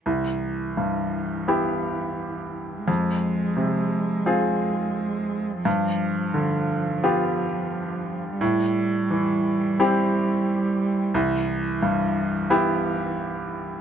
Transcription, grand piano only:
X:1
M:4/4
L:1/8
Q:1/4=87
K:C
V:1 name="Grand piano"
C,,2 G,,2 [B,EG]4 | F,,2 C,2 [CF_A]4 | G,,2 D,2 [B,FG]4 | A,,2 E,2 [CEG]4 |
C,,2 G,,2 [B,EG]4 |]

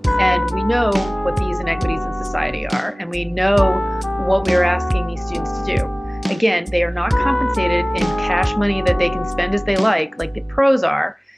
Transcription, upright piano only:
X:1
M:4/4
L:1/8
Q:"Swing 16ths" 1/4=68
K:Edor
V:1 name="Upright piano"
[F,A,CD]2 [_A,=C_Eg]2 [G,B,DF]4 | [G,B,CE]2 [A,=CEF]2 [A,B,Df]4 | [A,CD^EF]2 [_A,=C_Eg]2 [G,B,D=EF]4 |]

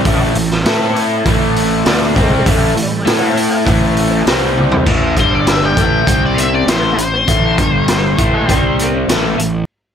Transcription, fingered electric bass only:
X:1
M:4/4
L:1/8
Q:1/4=99
K:Am
V:1 name="Fingered electric bass" clef=bass
A,,, A,,, A,,2 A,,,2 D,, C,, | A,,, A,,, A,,2 A,,,2 C,,2 | A,,, G,,,2 A,,, C,,2 A,,, A,,, | A,,, G,,,2 A,,, C,,2 A,,, A,,, |]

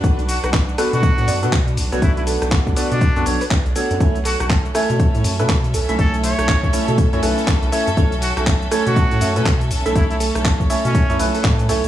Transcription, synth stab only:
X:1
M:4/4
L:1/16
Q:"Swing 16ths" 1/4=121
K:Amix
V:1 name="Synth stab"
[B,DFAB] z4 z [B,DFAB]4- [B,DFAB] [B,DFAB] z3 [B,DFAc] | [B,DFAB]6 [B,DFAB]3 [B,DFAB] [B,DFAc] z3 [B,DFAc]2 | [A,CEAc] z4 z [A,CEAc]4- [A,CEAc] [A,CEAB] z3 [A,CEAe] | [A,CEc]6 [A,CEAc]3 [A,CEAc] [A,CEAB]4 [A,CEAc] z |
[A,CEAc] z4 z [A,CEAc]4- [A,CEAc] [A,CEAB] z3 [A,CEAe] | [A,CEAc]6 [A,CEAc]3 [A,CEAc] [A,CEAB]4 [A,CEAc] z |]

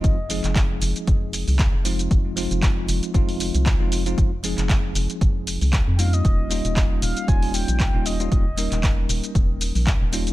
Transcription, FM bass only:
X:1
M:4/4
L:1/16
Q:"Swing 16ths" 1/4=116
K:Fm
V:1 name="FM bass" clef=bass
F,,,3 F,,,3 F,,, z F,,,3 C,,2 F,,,3 | F,,,3 F,,,3 F,,, z F,,,3 C,,2 F,,,3 | F,,,3 F,,,3 F,,, z F,,,3 C,,2 F,,3 | E,,,3 E,,,3 E,,, z E,,,3 B,,,2 E,,,3 |
E,,,3 E,,,3 E,,, z E,,,3 B,,,2 E,,,3 |]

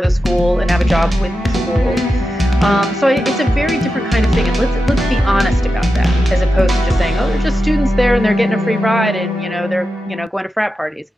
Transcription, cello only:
X:1
M:4/4
L:1/8
Q:"Swing 16ths" 1/4=140
K:Em
V:1 name="Cello"
z2 A,2 G,2 A,2 | B,2 G,4- G, z | z2 A,2 B,2 z D | C B,2 z4 z |
G,8- | G,8 |]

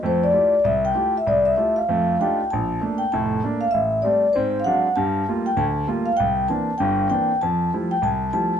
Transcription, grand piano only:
X:1
M:4/4
L:1/8
Q:"Swing" 1/4=195
K:F
V:1 name="Grand piano"
[F,,A,]2 [A,EFG] z C,,2 [A,EFG] z | C,,2 [A,EFG] z [F,,A,]2 [A,D_EFG] z | B,,,2 [A,B,D] z [F,,,A,,]2 [A,B,D] z | A,,,2 [G,A,C] z [_A,,C]2 [_G,_A,CD] z |
[G,,G,]2 [G,A,B,F] z D,,2 [G,A,B,F] z | C,,2 [E,B,CD] z [G,,,G,,]2 [E,B,CD] z | F,,2 [F,G,A,E] z C,,2 [F,G,A,E] z |]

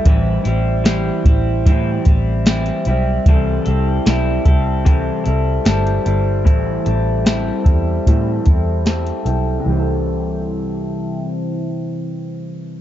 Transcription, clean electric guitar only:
X:1
M:4/4
L:1/8
Q:1/4=75
K:C
V:1 name="Clean electric guitar"
[A,,E,G,CE] [G,CE] [E,G,CE] [G,CE] [A,,E,G,CE] [G,CE] [E,G,CE] [G,CE] | [C,E,G,CEA] [G,CEA] [G,CEA] [G,CEA] [C,E,G,CEA] [G,CEA] [G,CEA] [G,CEA] | [A,,E,G,CEA] [G,CEA] [G,CEA] [G,CEA] [A,,E,G,CEA] [G,CEA] [G,CEA] [G,CEA] | [C,E,G,CEA]8 |]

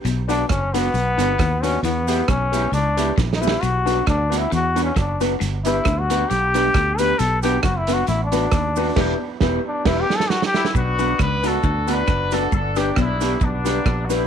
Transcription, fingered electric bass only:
X:1
M:4/4
L:1/8
Q:"Swing" 1/4=135
K:Bm
V:1 name="Fingered electric bass" clef=bass
B,,,2 F,,,2 B,,, G,,, ^D,,2 | E,,2 B,,,2 C,,2 ^A,,,2 | B,,,2 D,,2 E,,2 F,,,2 | G,,,2 D,,2 B,,,2 D,,2 |
B,,,2 F,,,2 A,,,2 ^D,,2 | E,,, z E,,, z E,,, z3 | B,,,2 C,,2 D,,2 F,,,2 | G,,,2 B,,,2 B,,,2 ^A,,,2 |]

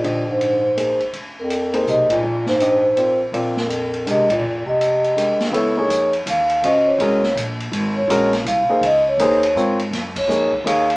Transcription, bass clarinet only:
X:1
M:3/4
L:1/8
Q:"Swing" 1/4=164
K:Bbmix
V:1 name="Bass clarinet" clef=bass
B,, A,,4 z | z F,,3 C, B,,- | B,, A,,4 z | z F,,3 C, B,,- |
B,, C,4 z | [K:Db] z6 | z6 | z6 |
z6 | z6 |]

